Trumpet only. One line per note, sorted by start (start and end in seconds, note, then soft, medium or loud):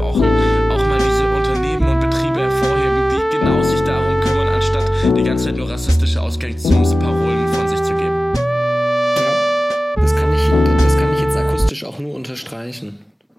0.23 0.78 A4 medium
0.76 1.58 G4 medium
1.56 1.80 F#4 medium
1.81 2.39 E4 medium
2.38 3.19 G4 medium
3.18 5.62 A4 medium
6.74 8.32 G4 medium
8.37 9.95 D5 loud
9.97 11.69 A4 medium